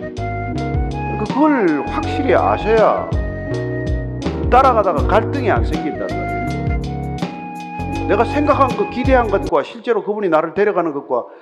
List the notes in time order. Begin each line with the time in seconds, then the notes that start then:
Already playing: B3 D#4 F#4 A#4
0.01 G#1 D#5
0.17 G#1 F5, closed hi-hat
0.48 B3
0.52 C#2 D#4 F5
0.56 F4, closed hi-hat
0.61 A#4
0.74 F#5, kick
0.91 G#5, closed hi-hat
1.26 A#5, snare, closed hi-hat
1.60 G5
1.66 G#5, closed hi-hat
1.87 F1, closed hi-hat
1.96 C#4
2.00 F#1 E4 F#5, closed hi-hat
2.05 G#4
2.09 A4
2.15 A#4
2.38 G#5, closed hi-hat
2.61 G#1
2.77 F#5, snare, closed hi-hat
2.97 F#1 E5
3.12 F#1 D#5, kick, closed hi-hat
3.47 B1 C#4 D#4
3.51 F#4 A#4, closed hi-hat
3.87 kick, closed hi-hat
4.21 D#2 C#4 E4, closed hi-hat
4.26 G4 G#4, snare
4.34 A#4
4.43 kick
4.62 D#2, closed hi-hat
4.84 closed hi-hat
4.92 B3
4.96 G#1 D#4, kick, closed hi-hat, shaker
5.01 F#4
5.05 A#4
5.34 closed hi-hat, shaker
5.56 F#1, kick
5.72 F#5, snare, closed hi-hat, shaker
5.94 G#1 D#5
6.09 G#1 F5, closed hi-hat, shaker
6.29 shaker
6.40 B3
6.45 C#2 D#4, shaker
6.49 F3, closed hi-hat
6.53 A4
6.60 A#4
6.67 F5, kick
6.81 closed hi-hat, shaker
6.86 F#5
7.03 shaker
7.18 G#5, snare, closed hi-hat, shaker
7.55 shaker
7.60 closed hi-hat
7.79 F1, closed hi-hat, shaker
7.89 C#4
7.93 F#1 E4, closed hi-hat, shaker
7.97 G#4
8.01 A#4
8.31 closed hi-hat, shaker
8.52 G#1, closed hi-hat
8.68 snare, closed hi-hat, shaker
8.90 F#1
9.04 F#1, kick, closed hi-hat, shaker
9.24 shaker
9.29 closed hi-hat
9.40 B1 C#4 D#4, shaker
9.44 F#4